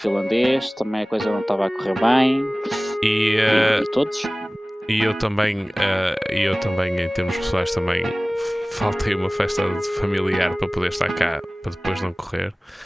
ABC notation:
X:1
M:4/4
L:1/8
Q:"Swing 16ths" 1/4=79
K:F#mix
V:1 name="Clarinet"
c2 z A F G2 G- | G4- G z3 | c3 A2 A2 G- | G6- G z |]
V:2 name="Clean electric guitar"
z [A,CFA] z [A,CFA] z [A,CFA] z [A,CFA] | z [B,EGB] z [B,EGB] z [B,EGB] z [B,EGB] | z [A,CFA] z [A,CFA] z [A,CFA] z [A,CFA] | z [B,EGB] z [B,EGB] z [B,EGB] z [B,EGB] |]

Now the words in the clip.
finlandês, também a coisa não estava a correr bem. E, uh, e, e todos. E eu também, uh, eu também, em termos pessoais, também faltei uma festa familiar para poder estar cá, para depois não correr.